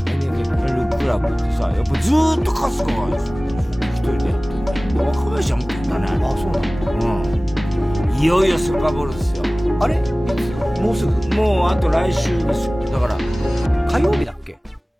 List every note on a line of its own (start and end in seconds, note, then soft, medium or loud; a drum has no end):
0.00 0.52 F2 medium
0.00 0.28 D#3 medium
0.00 0.30 A#3 medium
0.00 0.32 F4 loud
0.07 snare loud
0.21 closed hi-hat soft
0.28 0.48 D#3 medium
0.28 0.51 A#3 medium
0.32 0.52 F4 medium
0.45 closed hi-hat medium
0.50 1.13 C#2 medium
0.50 1.19 D#3 medium
0.50 kick loud
0.54 1.22 A#3 medium
0.54 1.24 F4 loud
0.68 closed hi-hat soft
0.92 closed hi-hat medium
0.92 low woodblock medium
1.00 snare loud
1.15 1.70 A#1 medium
1.20 2.14 D#3 medium
1.20 2.16 A#3 medium
1.20 low woodblock medium
1.28 2.18 F4 medium
1.39 closed hi-hat medium
1.62 closed hi-hat soft
1.71 2.40 D#2 medium
1.71 kick loud
1.85 closed hi-hat medium
1.94 snare loud
2.09 closed hi-hat soft
2.16 2.37 D#3 medium
2.16 2.38 A#3 medium
2.16 2.39 F4 medium
2.32 closed hi-hat medium
2.37 3.48 F#1 loud
2.37 3.07 F3 medium
2.37 9.87 F3 medium
2.37 9.87 G#3 medium
2.37 6.12 A#3 medium
2.37 6.12 C#4 medium
2.37 6.12 F#5 medium
2.37 kick loud
2.41 3.09 A#3 medium
2.41 3.11 G#4 loud
2.56 closed hi-hat soft
2.79 closed hi-hat medium
2.79 low woodblock medium
2.88 snare loud
3.08 4.01 F3 medium
3.08 kick medium
3.08 low woodblock medium
3.12 4.03 A#3 medium
3.16 4.05 G#4 medium
3.26 closed hi-hat medium
3.50 4.28 A#1 medium
3.50 closed hi-hat soft
3.59 kick loud
3.73 closed hi-hat medium
3.82 snare loud
3.96 closed hi-hat soft
4.04 4.23 F3 medium
4.04 4.26 A#3 medium
4.08 4.27 G#4 medium
4.20 closed hi-hat medium
4.25 4.94 F3 medium
4.29 4.88 F#1 medium
4.29 4.97 A#3 medium
4.29 4.99 G#4 loud
4.29 kick loud
4.43 closed hi-hat soft
4.67 closed hi-hat medium
4.67 low woodblock medium
4.76 snare loud
4.90 5.45 C#2 medium
4.90 closed hi-hat soft
4.95 5.89 F3 medium
4.95 low woodblock medium
5.00 5.91 A#3 medium
5.00 5.93 G#4 medium
5.14 closed hi-hat soft
5.37 closed hi-hat soft
5.46 6.15 G#1 medium
5.46 kick loud
5.61 closed hi-hat medium
5.69 snare loud
5.84 closed hi-hat soft
5.91 6.10 F3 medium
5.91 6.13 A#3 medium
5.91 6.14 G#4 medium
6.07 closed hi-hat medium
6.12 6.80 F3 medium
6.12 6.84 D#4 medium
6.16 7.23 F1 medium
6.16 9.87 D#3 medium
6.16 11.75 C4 medium
6.16 13.62 F4 medium
6.16 kick loud
6.20 6.86 G#4 loud
6.31 closed hi-hat soft
6.54 closed hi-hat medium
6.54 low woodblock medium
6.63 snare loud
6.82 7.76 F3 medium
6.82 7.78 D#4 medium
6.86 7.80 G#4 medium
6.86 kick medium
6.86 low woodblock medium
7.01 closed hi-hat soft
7.24 8.02 G#1 medium
7.24 closed hi-hat soft
7.33 kick loud
7.48 closed hi-hat medium
7.57 snare loud
7.71 closed hi-hat soft
7.78 7.98 F3 medium
7.78 8.01 D#4 medium
7.82 8.02 G#4 medium
7.95 closed hi-hat medium
7.99 8.68 F3 medium
8.03 8.63 F1 loud
8.03 8.72 D#4 medium
8.03 8.74 G#4 loud
8.03 kick loud
8.18 closed hi-hat soft
8.41 closed hi-hat medium
8.41 low woodblock medium
8.50 snare medium
8.65 9.20 D#1 medium
8.70 9.63 F3 medium
8.74 9.65 D#4 medium
8.74 9.67 G#4 loud
8.74 low woodblock medium
8.88 closed hi-hat soft
9.12 closed hi-hat soft
9.21 9.90 G#1 medium
9.21 kick medium
9.35 closed hi-hat medium
9.44 snare loud
9.58 closed hi-hat soft
9.65 9.87 F3 medium
9.65 9.88 D#4 medium
9.69 9.89 G#4 medium
9.82 closed hi-hat medium
9.86 10.56 C#3 medium
9.86 10.59 C4 medium
9.91 10.97 A#1 loud
9.91 13.62 A#2 medium
9.91 13.62 G#3 medium
9.91 13.62 A#3 medium
9.91 10.61 G#4 loud
9.91 kick loud
10.06 closed hi-hat soft
10.29 closed hi-hat medium
10.29 low woodblock medium
10.38 snare loud
10.57 11.51 C#3 medium
10.61 11.53 C4 medium
10.61 11.55 G#4 loud
10.61 kick medium
10.61 low woodblock medium
10.76 closed hi-hat medium
10.99 11.77 C#2 medium
10.99 closed hi-hat soft
11.08 kick medium
11.22 closed hi-hat medium
11.32 snare loud
11.46 closed hi-hat soft
11.53 11.73 C#3 medium
11.53 11.76 C4 medium
11.57 11.77 G#4 medium
11.69 closed hi-hat medium
11.74 12.45 C#3 medium
11.78 12.38 A#1 loud
11.78 12.47 C4 medium
11.78 kick loud
11.82 12.49 G#4 loud
11.93 closed hi-hat soft
12.17 closed hi-hat medium
12.17 low woodblock medium
12.25 snare loud
12.40 12.95 G#1 medium
12.40 closed hi-hat soft
12.45 13.40 C4 medium
12.45 13.39 C#4 medium
12.49 13.42 G#4 medium
12.49 low woodblock medium
12.63 closed hi-hat medium
12.73 reverse cymbal medium
12.87 closed hi-hat soft
12.96 13.19 C2 medium
12.96 kick loud
13.10 closed hi-hat medium
13.19 13.44 F1 medium
13.19 snare loud
13.34 closed hi-hat soft
13.41 13.65 A#1 medium
13.41 13.62 C#3 medium
13.41 13.63 C4 medium
13.45 13.64 G#4 medium
13.57 closed hi-hat medium
13.63 14.24 C#2 loud
13.63 14.24 D#3 medium
13.63 14.24 G#3 medium
13.63 14.24 A#3 medium
13.63 14.24 C#4 medium
13.63 14.24 F4 medium
13.63 kick loud
13.63 impact medium
13.67 14.24 F4 loud
13.67 14.24 D#5 medium
13.89 closed hi-hat medium
14.04 closed hi-hat soft
14.04 low woodblock medium
14.13 snare loud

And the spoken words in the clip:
NFL。クラブってさ、やっぱずーっと春日がずっと一人でやってんだよ。で若林は持ったんだね、あれ。あ、そうなんだ。うん。いよいよスーパーボウルですよ。あれ？いつ？もうすぐ？もうあと来週ですよ。だから、火曜日だっけ？